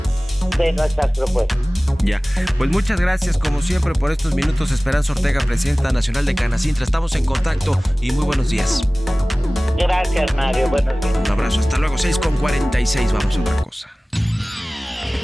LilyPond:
<<
  \new Staff \with { instrumentName = "Analog synth pad" } { \time 4/4 \key fis \minor \tempo 4 = 123 << { r1 | r1 | r1 | r1 |
<fis a'>1~ | <fis a'>1~ | <fis a'>1 | } \\ { r1 | r1 | r1 | r1 |
e'1~ | e'1 | fis'1 | } >> }
  \new Staff \with { instrumentName = "Grand piano" } { \time 4/4 \key fis \minor r1 | r1 | r1 | r1 |
r4. <a e' fis' cis''>16 r8. <a e' fis' cis''>16 r8. <a e' fis' cis''>16 r16 | r4. <a e' fis' fis''>16 r8. <a e' fis' cis''>16 <a e' fis' e''>16 r16 <a e' fis' cis''>8.~ | <a e' fis' cis''>4. <a e' fis' cis''>16 r8. <a e' fis' cis''>16 r8. <a e' fis' cis''>16 r16 | }
  \new Staff \with { instrumentName = "Acid bass" } { \clef bass \time 4/4 \key fis \minor fis,16 r8 fis16 b,16 fis16 g,16 r8. fis16 fis,16 b,16 fis16 a16 cis16 | fis,16 r8 fis16 b,16 fis16 g,16 r8. fis16 fis,16 b,16 fis16 a16 cis16 | fis,16 r8 fis16 b,16 fis16 g,16 r8. fis16 fis,16 b,16 fis16 a16 cis16 | fis,16 r8 fis16 b,16 fis16 g,16 r8. e,16 fis,16 fis16 fis,16 fis,16 fis,16 |
fis,16 r8 fis16 b,16 fis16 g,16 r8. fis16 fis,16 b,16 fis16 a16 fis,16 | fis,16 r8 fis16 b,16 fis16 g,16 r8. fis16 fis,16 b,16 fis16 a16 fis,16 | fis,16 r8 fis16 b,16 fis16 g,16 r8. fis16 fis,16 b,16 fis16 a16 fis,16 | }
  \new Staff \with { instrumentName = "Sub bass" } { \clef bass \time 4/4 \key fis \minor r8 fis,,8 r8 fis,,8 r8 fis,,8 r8 cis,8 | r8 fis,,8 r8 fis,,8 r8 fis,,8 r8 cis,8 | r8 fis,,8 r8 fis,,8 r8 fis,,8 r8 cis,8 | r8 fis,,8 r8 fis,,8 r8 fis,,8 r8 fis,8 |
r8 fis,,8 r8 fis,,8 r8 fis,,8 r8 cis,8 | r8 fis,,8 r8 fis,,8 r8 fis,,8 r8 cis,8 | r8 fis,,8 r8 fis,,8 r8 fis,,8 r8 cis,8 | }
  \new DrumStaff \with { instrumentName = "Drums" } \drummode { \time 4/4 <cymc hh bd>16 hh16 hho16 hh16 <hc hh bd>16 hh16 hho16 hh16 <hh bd>16 hho16 <hho bd>16 hh16 <hc hh bd>16 hh16 hho16 hh16 | <hh bd>16 hh16 hho16 hh16 <hc hh bd>16 hh16 hho16 hh16 <hh bd>8 <hho bd>16 hh16 <hc hh bd>16 hh16 hho16 hh16 | <hh bd>16 hh16 hho16 hh16 <hc hh bd>16 hh16 hho16 hh16 <hh bd>16 hho16 <hho bd>16 hh16 <hc hh bd>16 hh16 hho16 hh16 | <hh bd>16 hh16 hho16 hh16 <hc hh bd>16 hh16 hho16 hh16 <hh bd>8 <hho bd>16 hh16 <hc hh bd>16 hh16 hho16 hh16 |
<hh bd>16 hh16 <hho ss>16 hh16 <hc hh bd>16 hh16 hho16 <hh toml>16 <hh bd>16 hho16 <hho bd ss>16 hh16 <hc hh bd>16 <hh toml>16 hho16 <hh ss>16 | <hh bd>16 hh16 <hho ss>16 hh16 <hc hh bd>16 hh16 hho16 <hh toml>16 <hh bd>16 ss16 <hho bd>16 <hh toml>16 <hc hh bd>16 <hh toml>16 hho16 hh16 | <hh bd>16 hh16 <hho ss>16 hh16 <hc hh bd>16 hh16 hho16 <hh toml>16 <hh bd>16 hho16 <hho bd ss>16 hh16 <hc hh bd>16 <hh toml>16 hho16 <hh ss>16 | }
>>